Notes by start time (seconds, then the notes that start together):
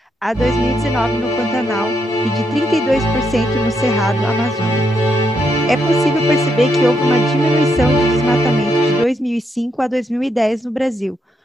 0.36 A1 A2 F4 A4 D5
0.80 F4 A4 D5
1.23 A2 F4 A4 D5
1.66 F4 A4 D5
2.07 A2 F4 A4 D5
2.50 F4 A4 D5
2.92 A1 A2 G4 A4 C#5
3.34 G4 A4 C#5
3.75 A2 G4 A4 C#5
4.13 G4 A4 C#5
4.55 A2 G4 A4 C#5
4.94 G4 A4 C#5
5.35 D2 D3 F4 A4 D5
5.75 F4 A4 D5
6.16 D3 F4 A4 D5
6.57 F4 A4 D5
6.98 D3 F4 A4 D5
7.38 F4 A4 D5
7.78 D2 D3 F4 A4 D5
8.21 F4 A4 D5
8.64 D3 F4 A4 D5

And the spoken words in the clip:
a 2019 no Pantanal e de 32% no Cerrado, Amazônia. É possível perceber que houve uma diminuição de desmatamento de 2005 a 2010 no Brasil,